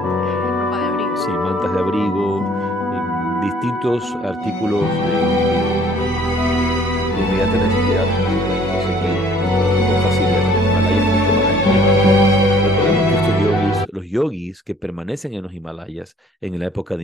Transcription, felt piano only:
X:1
M:6/8
L:1/8
Q:3/8=52
K:Edor
V:1 name="Felt piano"
F,, B, D F B, F, | G,, B, E F B, F, | E,, B, G B e B | F,, A, A E e A |
F,, A, B A D A | G,, G, B F e f |]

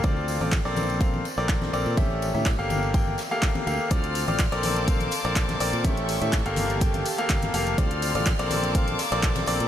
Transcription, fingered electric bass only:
X:1
M:4/4
L:1/16
Q:1/4=124
K:Dm
V:1 name="Fingered electric bass" clef=bass
D,,3 A,,,2 B,,,4- B,,, z B,,,3 B,,, B,, | A,,,3 A,,2 G,,,4- G,,, z4 D,, z | D,,3 A,,,2 B,,,4- B,,, z B,,,3 B,,, B,, | A,,,3 A,,2 G,,,4- G,,, z2 G,,,2 F,,,2 |
D,,3 A,,,2 B,,,4- B,,, z B,,,3 B,,, B,, |]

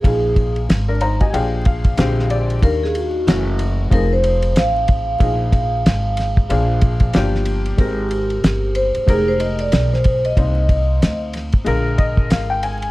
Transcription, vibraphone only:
X:1
M:4/4
L:1/16
Q:"Swing 16ths" 1/4=93
K:Bbmix
V:1 name="Vibraphone"
A3 z12 z | B A ^F4 z2 B c3 =f4- | f12 z4 | G6 c2 A c e d2 c2 e- |
e4- e z8 z3 |]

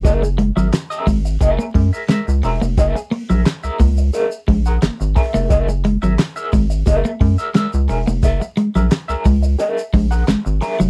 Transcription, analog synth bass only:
X:1
M:4/4
L:1/16
Q:1/4=88
K:Gb
V:1 name="Analog synth bass" clef=bass
G,,,3 A,,, z2 A,,,2 G,,, z G,, z2 D,, _F,,, =F,,, | G,,, z2 B,,, z D,, D,,2 z2 B,,,2 A,,, A,,, z F,,, | G,,,3 A,,, z2 A,,,2 G,,, z G,, z2 D,, _F,,, =F,,, | G,,, z2 B,,, z D,, D,,2 z2 B,,,2 A,,, A,,, z F,,, |]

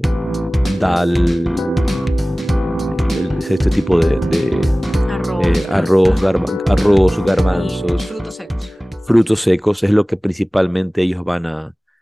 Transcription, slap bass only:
X:1
M:4/4
L:1/16
Q:"Swing 16ths" 1/4=98
K:Ador
V:1 name="Slap bass" clef=bass
A,,,3 C,, z D,, z C,, z A,,, z A,,, C,, z G,,, z | A,,,3 A,,, z G,,, z G,,, z A,,, z G,,, z C,, G,,, A,,, | B,,,3 D,, z E,, z D,, z B,,, z B,,, D,, z A,,, z | B,,,3 B,,, z A,,, z A,,, z B,,, z A,,, z D,, G,,, A,,, |]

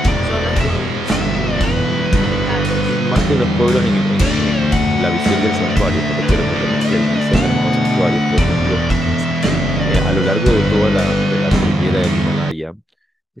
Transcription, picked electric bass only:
X:1
M:4/4
L:1/8
Q:1/4=58
K:Em
V:1 name="Picked electric bass" clef=bass
E,,,2 G,,,2 G,,,2 E,,2 | D,,2 F,,2 A,,2 B,,2 | E,,,2 F,,,2 G,,,2 E,,2 |]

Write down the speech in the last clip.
son los yogis y algunos militares. Y más que los pueblos en, en, en, la visión del santuario, porque recordemos que allí se han armado santuarios, por ejemplo, en, eh, a lo largo de toda la, de la cordillera del Himalaya,